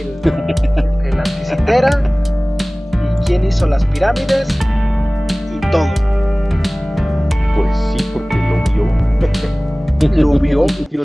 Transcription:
Already playing: harp F3 A3 D4
0.23 upright bass E2, harp D3 E3 G3 B3 E4
0.57 kick, closed hi-hat
1.11 upright bass E2, harp D3 E3 G3 B3 E4
1.25 snare, closed hi-hat
1.57 upright bass D2, harp F3 A3 D4
1.91 harp F3 A3 D4, kick, closed hi-hat
2.25 closed hi-hat
2.59 snare, closed hi-hat
2.93 upright bass A1, harp F3 A3 D4
3.25 upright bass A1, harp C#3 E3 G3 A3 E4, kick, closed hi-hat
3.60 kick, closed hi-hat
3.81 upright bass G1, harp C#3 E3 G3 A3 E4
3.95 closed hi-hat
4.16 snare
4.29 snare
4.48 upright bass C#2, snare
4.60 upright bass D2, harp F3 A3 D4, clean electric guitar A3 A4, kick, closed hi-hat
5.29 snare, closed hi-hat
5.62 upright bass E2, harp D3 E3 G3 B3 E4, clean electric guitar G3 G4
5.96 kick, closed hi-hat
6.50 upright bass E2, harp D3 E3 G3 B3 E4
6.64 snare, closed hi-hat
6.97 upright bass D2, harp F3 A3 D4
7.30 harp F3 A3 D4, clean electric guitar A3 A4, kick, closed hi-hat
7.99 snare, closed hi-hat
8.30 upright bass A1, harp F3 A3 D4, clean electric guitar A3 A4
8.63 upright bass A1, harp C#3 E3 G3 A3, kick, closed hi-hat
8.68 harp E4
8.99 kick
9.20 upright bass G1, harp C#3 E3 G3 A3 E4
9.34 snare, closed hi-hat
9.88 upright bass C#2
10.00 upright bass D2, harp F3 A3 D4, kick, closed hi-hat
10.68 snare, closed hi-hat

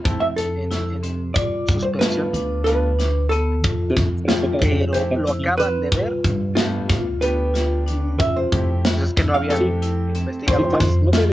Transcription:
0.04 upright bass F2, grand piano A3 C4 E4 A4, vibraphone E4, kick, closed hi-hat
0.20 hollow-body jazz guitar E5
0.36 hollow-body jazz guitar A4, closed hi-hat
0.71 vibraphone E4, snare, closed hi-hat
1.03 vibraphone C4, closed hi-hat
1.34 upright bass G2, vibraphone F4, hollow-body jazz guitar D5, kick, closed hi-hat
1.68 upright bass G2, kick, closed hi-hat
1.83 hollow-body jazz guitar C5
1.99 grand piano A3 B3 D4 F4, vibraphone F4, hollow-body jazz guitar B4, snare, closed hi-hat
2.33 upright bass D2, vibraphone D4, closed hi-hat
2.64 grand piano A3 B3 D4 F4, hollow-body jazz guitar B4, closed hi-hat
2.99 vibraphone D4, snare, closed hi-hat
3.29 vibraphone B3, hollow-body jazz guitar A4, closed hi-hat
3.64 upright bass F2, vibraphone F4, kick, closed hi-hat
3.96 upright bass F2, kick, snare, closed hi-hat
4.28 grand piano A3 C4 G4 E5, hollow-body jazz guitar F4, vibraphone F4, snare, closed hi-hat
4.62 upright bass F2, vibraphone E5, kick, closed hi-hat
4.93 grand piano A3 C4 E4 G4, hollow-body jazz guitar C5, closed hi-hat
5.27 vibraphone E4, closed hi-hat
5.58 vibraphone C4, hollow-body jazz guitar B4, closed hi-hat
5.92 upright bass G2, vibraphone F4, kick, closed hi-hat
6.24 upright bass G2, kick, closed hi-hat
6.55 grand piano A3 B3 D4 F4, hollow-body jazz guitar G4, vibraphone G4, snare, closed hi-hat
6.89 upright bass D2, vibraphone F4, kick, snare, closed hi-hat
7.02 hollow-body jazz guitar F4
7.21 grand piano A3 B3 D4 G4, hollow-body jazz guitar B4, closed hi-hat
7.54 vibraphone F4, snare, closed hi-hat
7.86 vibraphone D4, closed hi-hat
8.19 upright bass F2, vibraphone F4, hollow-body jazz guitar E5, kick, closed hi-hat
8.36 hollow-body jazz guitar C5
8.52 upright bass F2, grand piano A3 C4 E4 G4, kick, closed hi-hat
8.85 vibraphone F4, snare, closed hi-hat
9.17 upright bass F2, vibraphone E4, kick, snare, closed hi-hat
9.34 hollow-body jazz guitar F5
9.49 grand piano A3 C4 E4 G4, hollow-body jazz guitar A4, closed hi-hat
9.82 vibraphone E4, closed hi-hat
10.15 vibraphone C4, closed hi-hat
10.46 upright bass F2, grand piano A3 C4 E4 G4, vibraphone F4, hollow-body jazz guitar C5, kick, closed hi-hat
10.80 upright bass F2, kick, snare, closed hi-hat
11.13 vibraphone F4, hollow-body jazz guitar F4, snare, closed hi-hat

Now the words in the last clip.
en, en suspensión. Pero, lo acaban de ver. Mm, pues es que no habían Sí. investigado Sí, claro. más. No se habían